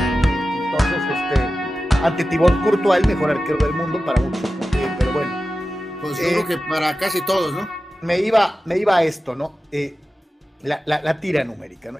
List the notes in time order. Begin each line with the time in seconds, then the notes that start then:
Already playing: B3 D#4 F#4 A#4 B4
0.00 F#3
0.12 E1
0.22 F#3 C#4 E4 A#4, kick
0.79 F#3 C#4 E4 G#4 A#4, kick, clap
1.06 C#4 E4 A#4
1.10 F#4
1.33 F#3 C#4 E4, kick
1.38 A#4
1.62 C#4 E4 A#4
1.90 F#3 C#4 E4 A#4, kick, clap
2.48 F#3 C#4 E4 A#4, kick
3.03 F#3 C#4 E4 A#4, kick
3.31 C#4 E4 A#4
3.59 F#3 C#4 E4 A#4, kick
3.87 C#4 E4 A#4
4.16 F#3 C#4 E4 A#4, kick
4.33 snare
4.44 snare
4.61 snare
4.72 F#3 C#4 E4 F#4, kick, ride
4.77 A#4
4.99 F#3 C#4, kick, ride
5.03 E4 F#4 A#4